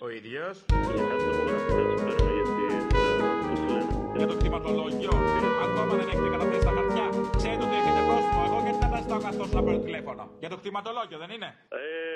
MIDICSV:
0, 0, Header, 1, 7, 480
1, 0, Start_track
1, 0, Key_signature, 5, "minor"
1, 0, Tempo, 489796
1, 690, Time_signature, 9, 3, 24, 8
1, 11001, End_track
2, 0, Start_track
2, 0, Title_t, "Cornet"
2, 0, Program_c, 0, 56
2, 693, Note_on_c, 0, 70, 105
2, 856, Note_on_c, 0, 73, 79
2, 870, Note_off_c, 0, 70, 0
2, 967, Note_on_c, 0, 71, 110
2, 981, Note_off_c, 0, 73, 0
2, 1450, Note_on_c, 0, 73, 98
2, 1464, Note_off_c, 0, 71, 0
2, 1677, Note_on_c, 0, 71, 95
2, 1692, Note_off_c, 0, 73, 0
2, 1943, Note_on_c, 0, 73, 81
2, 1958, Note_off_c, 0, 71, 0
2, 2158, Note_on_c, 0, 71, 92
2, 2172, Note_off_c, 0, 73, 0
2, 2642, Note_on_c, 0, 68, 88
2, 2657, Note_off_c, 0, 71, 0
2, 2859, Note_off_c, 0, 68, 0
2, 2873, Note_on_c, 0, 71, 123
2, 3143, Note_on_c, 0, 68, 101
2, 3158, Note_off_c, 0, 71, 0
2, 3367, Note_on_c, 0, 67, 81
2, 3382, Note_off_c, 0, 68, 0
2, 3625, Note_on_c, 0, 68, 82
2, 3640, Note_off_c, 0, 67, 0
2, 3842, Note_off_c, 0, 68, 0
2, 3854, Note_on_c, 0, 68, 75
2, 4539, Note_off_c, 0, 68, 0
2, 4973, Note_on_c, 0, 71, 74
2, 5031, Note_on_c, 0, 70, 109
2, 5046, Note_off_c, 0, 71, 0
2, 5285, Note_off_c, 0, 70, 0
2, 5312, Note_on_c, 0, 71, 102
2, 5753, Note_off_c, 0, 71, 0
2, 5799, Note_on_c, 0, 73, 90
2, 6001, Note_off_c, 0, 73, 0
2, 6018, Note_on_c, 0, 71, 90
2, 6284, Note_on_c, 0, 73, 97
2, 6299, Note_off_c, 0, 71, 0
2, 6504, Note_off_c, 0, 73, 0
2, 6512, Note_on_c, 0, 71, 89
2, 6748, Note_on_c, 0, 70, 81
2, 6763, Note_off_c, 0, 71, 0
2, 6970, Note_off_c, 0, 70, 0
2, 6994, Note_on_c, 0, 70, 72
2, 7192, Note_off_c, 0, 70, 0
2, 7234, Note_on_c, 0, 68, 118
2, 8881, Note_off_c, 0, 68, 0
2, 11001, End_track
3, 0, Start_track
3, 0, Title_t, "Clarinet"
3, 0, Program_c, 1, 71
3, 692, Note_on_c, 1, 63, 68
3, 866, Note_on_c, 1, 70, 52
3, 881, Note_off_c, 1, 63, 0
3, 955, Note_on_c, 1, 68, 67
3, 970, Note_off_c, 1, 70, 0
3, 1449, Note_on_c, 1, 70, 71
3, 1464, Note_off_c, 1, 68, 0
3, 1685, Note_on_c, 1, 68, 75
3, 1700, Note_off_c, 1, 70, 0
3, 1954, Note_on_c, 1, 70, 75
3, 1969, Note_off_c, 1, 68, 0
3, 2179, Note_on_c, 1, 68, 75
3, 2194, Note_off_c, 1, 70, 0
3, 2657, Note_on_c, 1, 64, 62
3, 2672, Note_off_c, 1, 68, 0
3, 2866, Note_off_c, 1, 64, 0
3, 2878, Note_on_c, 1, 68, 83
3, 3133, Note_on_c, 1, 64, 70
3, 3148, Note_off_c, 1, 68, 0
3, 3369, Note_on_c, 1, 63, 83
3, 3384, Note_off_c, 1, 64, 0
3, 3634, Note_on_c, 1, 64, 68
3, 3648, Note_off_c, 1, 63, 0
3, 3843, Note_off_c, 1, 64, 0
3, 3849, Note_on_c, 1, 63, 59
3, 4536, Note_off_c, 1, 63, 0
3, 4980, Note_on_c, 1, 68, 61
3, 5063, Note_on_c, 1, 67, 88
3, 5078, Note_off_c, 1, 68, 0
3, 5301, Note_off_c, 1, 67, 0
3, 5311, Note_on_c, 1, 67, 78
3, 5753, Note_off_c, 1, 67, 0
3, 5795, Note_on_c, 1, 70, 68
3, 5999, Note_off_c, 1, 70, 0
3, 6057, Note_on_c, 1, 67, 84
3, 6298, Note_on_c, 1, 70, 81
3, 6313, Note_off_c, 1, 67, 0
3, 6511, Note_off_c, 1, 70, 0
3, 6547, Note_on_c, 1, 67, 81
3, 6793, Note_off_c, 1, 67, 0
3, 6793, Note_on_c, 1, 67, 68
3, 6993, Note_off_c, 1, 67, 0
3, 7018, Note_on_c, 1, 67, 60
3, 7205, Note_off_c, 1, 67, 0
3, 7244, Note_on_c, 1, 63, 68
3, 8886, Note_off_c, 1, 63, 0
3, 11001, End_track
4, 0, Start_track
4, 0, Title_t, "French horn"
4, 0, Program_c, 2, 60
4, 937, Note_on_c, 2, 59, 59
4, 1031, Note_off_c, 2, 59, 0
4, 1426, Note_on_c, 2, 59, 46
4, 1519, Note_off_c, 2, 59, 0
4, 1919, Note_on_c, 2, 59, 51
4, 2011, Note_off_c, 2, 59, 0
4, 2388, Note_on_c, 2, 59, 61
4, 2480, Note_off_c, 2, 59, 0
4, 2619, Note_on_c, 2, 59, 56
4, 2710, Note_off_c, 2, 59, 0
4, 3117, Note_on_c, 2, 59, 66
4, 3208, Note_off_c, 2, 59, 0
4, 3596, Note_on_c, 2, 59, 73
4, 3688, Note_off_c, 2, 59, 0
4, 4071, Note_on_c, 2, 59, 62
4, 4167, Note_off_c, 2, 59, 0
4, 4573, Note_on_c, 2, 59, 59
4, 4662, Note_off_c, 2, 59, 0
4, 4790, Note_on_c, 2, 59, 61
4, 4882, Note_off_c, 2, 59, 0
4, 5276, Note_on_c, 2, 58, 62
4, 5369, Note_off_c, 2, 58, 0
4, 5763, Note_on_c, 2, 58, 73
4, 5857, Note_off_c, 2, 58, 0
4, 6263, Note_on_c, 2, 58, 61
4, 6355, Note_off_c, 2, 58, 0
4, 6742, Note_on_c, 2, 58, 60
4, 6832, Note_off_c, 2, 58, 0
4, 6968, Note_on_c, 2, 58, 53
4, 7058, Note_off_c, 2, 58, 0
4, 7432, Note_on_c, 2, 59, 61
4, 7528, Note_off_c, 2, 59, 0
4, 7926, Note_on_c, 2, 59, 50
4, 8021, Note_off_c, 2, 59, 0
4, 8417, Note_on_c, 2, 59, 49
4, 8511, Note_off_c, 2, 59, 0
4, 8882, Note_on_c, 2, 59, 51
4, 8976, Note_off_c, 2, 59, 0
4, 9107, Note_on_c, 2, 59, 49
4, 9200, Note_off_c, 2, 59, 0
4, 9337, Note_on_c, 2, 59, 57
4, 9580, Note_off_c, 2, 59, 0
4, 11001, End_track
5, 0, Start_track
5, 0, Title_t, "Euphonium"
5, 0, Program_c, 3, 58
5, 942, Note_on_c, 3, 56, 57
5, 1034, Note_off_c, 3, 56, 0
5, 1457, Note_on_c, 3, 56, 60
5, 1544, Note_off_c, 3, 56, 0
5, 1946, Note_on_c, 3, 56, 65
5, 2033, Note_off_c, 3, 56, 0
5, 2429, Note_on_c, 3, 56, 59
5, 2513, Note_off_c, 3, 56, 0
5, 2643, Note_on_c, 3, 56, 58
5, 2729, Note_off_c, 3, 56, 0
5, 3114, Note_on_c, 3, 56, 61
5, 3205, Note_off_c, 3, 56, 0
5, 3611, Note_on_c, 3, 56, 55
5, 3701, Note_off_c, 3, 56, 0
5, 4076, Note_on_c, 3, 56, 80
5, 4170, Note_off_c, 3, 56, 0
5, 4576, Note_on_c, 3, 56, 82
5, 4665, Note_off_c, 3, 56, 0
5, 4799, Note_on_c, 3, 56, 64
5, 4889, Note_off_c, 3, 56, 0
5, 5289, Note_on_c, 3, 55, 66
5, 5380, Note_off_c, 3, 55, 0
5, 5771, Note_on_c, 3, 55, 60
5, 5863, Note_off_c, 3, 55, 0
5, 6268, Note_on_c, 3, 55, 69
5, 6359, Note_off_c, 3, 55, 0
5, 6738, Note_on_c, 3, 55, 67
5, 6829, Note_off_c, 3, 55, 0
5, 6977, Note_on_c, 3, 55, 50
5, 7065, Note_off_c, 3, 55, 0
5, 7456, Note_on_c, 3, 56, 57
5, 7547, Note_off_c, 3, 56, 0
5, 7939, Note_on_c, 3, 56, 52
5, 8031, Note_off_c, 3, 56, 0
5, 8437, Note_on_c, 3, 56, 64
5, 8527, Note_off_c, 3, 56, 0
5, 8898, Note_on_c, 3, 56, 63
5, 8988, Note_off_c, 3, 56, 0
5, 9116, Note_on_c, 3, 56, 42
5, 9208, Note_off_c, 3, 56, 0
5, 9319, Note_on_c, 3, 56, 66
5, 9570, Note_off_c, 3, 56, 0
5, 11001, End_track
6, 0, Start_track
6, 0, Title_t, "Tuba"
6, 0, Program_c, 4, 58
6, 694, Note_on_c, 4, 32, 75
6, 960, Note_off_c, 4, 32, 0
6, 1174, Note_on_c, 4, 39, 64
6, 1442, Note_off_c, 4, 39, 0
6, 1645, Note_on_c, 4, 32, 80
6, 1918, Note_off_c, 4, 32, 0
6, 2141, Note_on_c, 4, 39, 76
6, 2278, Note_off_c, 4, 39, 0
6, 2846, Note_on_c, 4, 32, 86
6, 3116, Note_off_c, 4, 32, 0
6, 3341, Note_on_c, 4, 39, 74
6, 3610, Note_off_c, 4, 39, 0
6, 3818, Note_on_c, 4, 32, 76
6, 4090, Note_off_c, 4, 32, 0
6, 4312, Note_on_c, 4, 39, 83
6, 4450, Note_off_c, 4, 39, 0
6, 5025, Note_on_c, 4, 39, 74
6, 5294, Note_off_c, 4, 39, 0
6, 5509, Note_on_c, 4, 34, 74
6, 5780, Note_off_c, 4, 34, 0
6, 6005, Note_on_c, 4, 39, 79
6, 6274, Note_off_c, 4, 39, 0
6, 6486, Note_on_c, 4, 34, 77
6, 6623, Note_off_c, 4, 34, 0
6, 7200, Note_on_c, 4, 32, 72
6, 7467, Note_off_c, 4, 32, 0
6, 7686, Note_on_c, 4, 39, 82
6, 7953, Note_off_c, 4, 39, 0
6, 8180, Note_on_c, 4, 32, 75
6, 8445, Note_off_c, 4, 32, 0
6, 8655, Note_on_c, 4, 39, 77
6, 8789, Note_off_c, 4, 39, 0
6, 9338, Note_on_c, 4, 32, 81
6, 9581, Note_off_c, 4, 32, 0
6, 11001, End_track
7, 0, Start_track
7, 0, Title_t, "Drums"
7, 681, Note_on_c, 9, 36, 89
7, 779, Note_off_c, 9, 36, 0
7, 807, Note_on_c, 9, 38, 31
7, 905, Note_off_c, 9, 38, 0
7, 940, Note_on_c, 9, 38, 28
7, 1038, Note_off_c, 9, 38, 0
7, 1158, Note_on_c, 9, 38, 22
7, 1256, Note_off_c, 9, 38, 0
7, 1291, Note_on_c, 9, 38, 25
7, 1389, Note_off_c, 9, 38, 0
7, 1436, Note_on_c, 9, 38, 24
7, 1534, Note_off_c, 9, 38, 0
7, 1541, Note_on_c, 9, 38, 24
7, 1639, Note_off_c, 9, 38, 0
7, 1655, Note_on_c, 9, 38, 21
7, 1658, Note_on_c, 9, 36, 49
7, 1753, Note_off_c, 9, 38, 0
7, 1756, Note_off_c, 9, 36, 0
7, 1925, Note_on_c, 9, 38, 27
7, 2023, Note_off_c, 9, 38, 0
7, 2049, Note_on_c, 9, 38, 23
7, 2147, Note_off_c, 9, 38, 0
7, 2148, Note_on_c, 9, 36, 93
7, 2246, Note_off_c, 9, 36, 0
7, 2395, Note_on_c, 9, 38, 28
7, 2493, Note_off_c, 9, 38, 0
7, 2632, Note_on_c, 9, 38, 29
7, 2730, Note_off_c, 9, 38, 0
7, 2734, Note_on_c, 9, 38, 22
7, 2832, Note_off_c, 9, 38, 0
7, 2848, Note_on_c, 9, 36, 81
7, 2946, Note_off_c, 9, 36, 0
7, 2985, Note_on_c, 9, 38, 25
7, 3083, Note_off_c, 9, 38, 0
7, 3110, Note_on_c, 9, 38, 24
7, 3208, Note_off_c, 9, 38, 0
7, 3340, Note_on_c, 9, 38, 18
7, 3438, Note_off_c, 9, 38, 0
7, 3475, Note_on_c, 9, 38, 26
7, 3573, Note_off_c, 9, 38, 0
7, 3602, Note_on_c, 9, 38, 23
7, 3700, Note_off_c, 9, 38, 0
7, 3721, Note_on_c, 9, 38, 24
7, 3819, Note_off_c, 9, 38, 0
7, 3828, Note_on_c, 9, 36, 50
7, 3832, Note_on_c, 9, 38, 18
7, 3926, Note_off_c, 9, 36, 0
7, 3930, Note_off_c, 9, 38, 0
7, 4098, Note_on_c, 9, 38, 21
7, 4196, Note_off_c, 9, 38, 0
7, 4213, Note_on_c, 9, 38, 25
7, 4311, Note_off_c, 9, 38, 0
7, 4319, Note_on_c, 9, 36, 73
7, 4417, Note_off_c, 9, 36, 0
7, 4572, Note_on_c, 9, 38, 21
7, 4670, Note_off_c, 9, 38, 0
7, 4801, Note_on_c, 9, 38, 26
7, 4899, Note_off_c, 9, 38, 0
7, 4912, Note_on_c, 9, 38, 23
7, 5010, Note_off_c, 9, 38, 0
7, 5015, Note_on_c, 9, 36, 76
7, 5113, Note_off_c, 9, 36, 0
7, 5158, Note_on_c, 9, 38, 25
7, 5256, Note_off_c, 9, 38, 0
7, 5274, Note_on_c, 9, 38, 27
7, 5372, Note_off_c, 9, 38, 0
7, 5506, Note_on_c, 9, 38, 19
7, 5604, Note_off_c, 9, 38, 0
7, 5634, Note_on_c, 9, 38, 24
7, 5732, Note_off_c, 9, 38, 0
7, 5770, Note_on_c, 9, 38, 20
7, 5868, Note_off_c, 9, 38, 0
7, 5888, Note_on_c, 9, 38, 23
7, 5986, Note_off_c, 9, 38, 0
7, 6000, Note_on_c, 9, 36, 45
7, 6008, Note_on_c, 9, 38, 17
7, 6098, Note_off_c, 9, 36, 0
7, 6106, Note_off_c, 9, 38, 0
7, 6266, Note_on_c, 9, 38, 23
7, 6364, Note_off_c, 9, 38, 0
7, 6395, Note_on_c, 9, 38, 22
7, 6490, Note_on_c, 9, 36, 85
7, 6493, Note_off_c, 9, 38, 0
7, 6588, Note_off_c, 9, 36, 0
7, 6757, Note_on_c, 9, 38, 21
7, 6855, Note_off_c, 9, 38, 0
7, 6974, Note_on_c, 9, 38, 24
7, 7072, Note_off_c, 9, 38, 0
7, 7085, Note_on_c, 9, 38, 22
7, 7183, Note_off_c, 9, 38, 0
7, 7191, Note_on_c, 9, 36, 64
7, 7289, Note_off_c, 9, 36, 0
7, 7451, Note_on_c, 9, 38, 21
7, 7549, Note_off_c, 9, 38, 0
7, 7672, Note_on_c, 9, 38, 20
7, 7770, Note_off_c, 9, 38, 0
7, 7793, Note_on_c, 9, 38, 20
7, 7891, Note_off_c, 9, 38, 0
7, 7933, Note_on_c, 9, 38, 22
7, 8031, Note_off_c, 9, 38, 0
7, 8052, Note_on_c, 9, 38, 23
7, 8149, Note_off_c, 9, 38, 0
7, 8149, Note_on_c, 9, 38, 21
7, 8158, Note_on_c, 9, 36, 50
7, 8247, Note_off_c, 9, 38, 0
7, 8256, Note_off_c, 9, 36, 0
7, 8286, Note_on_c, 9, 38, 21
7, 8384, Note_off_c, 9, 38, 0
7, 8412, Note_on_c, 9, 38, 18
7, 8510, Note_off_c, 9, 38, 0
7, 8543, Note_on_c, 9, 38, 24
7, 8641, Note_off_c, 9, 38, 0
7, 8645, Note_on_c, 9, 36, 72
7, 8743, Note_off_c, 9, 36, 0
7, 8770, Note_on_c, 9, 38, 22
7, 8868, Note_off_c, 9, 38, 0
7, 8898, Note_on_c, 9, 38, 27
7, 8996, Note_off_c, 9, 38, 0
7, 9008, Note_on_c, 9, 38, 27
7, 9106, Note_off_c, 9, 38, 0
7, 9121, Note_on_c, 9, 38, 27
7, 9219, Note_off_c, 9, 38, 0
7, 9234, Note_on_c, 9, 38, 27
7, 9332, Note_off_c, 9, 38, 0
7, 9338, Note_on_c, 9, 36, 68
7, 9436, Note_off_c, 9, 36, 0
7, 11001, End_track
0, 0, End_of_file